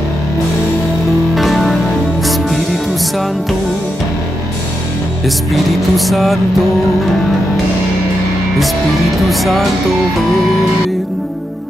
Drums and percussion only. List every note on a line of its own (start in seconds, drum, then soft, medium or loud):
0.41 open hi-hat medium
1.43 kick loud
1.43 snare loud
1.43 open hi-hat medium
2.23 snare soft
2.47 open hi-hat medium
3.49 kick loud
3.49 open hi-hat medium
4.00 kick loud
4.52 open hi-hat medium
5.56 snare medium
5.81 snare medium
6.06 high tom medium
6.32 high tom medium
6.57 mid tom medium
6.83 mid tom medium
7.08 floor tom loud
7.34 floor tom medium
7.59 kick loud
7.59 crash loud
7.59 crash medium
8.10 crash medium
8.62 kick loud
8.62 crash loud
9.13 kick loud
9.13 crash medium
9.64 snare loud
9.64 crash loud
10.16 kick loud
10.16 crash medium
10.67 crash medium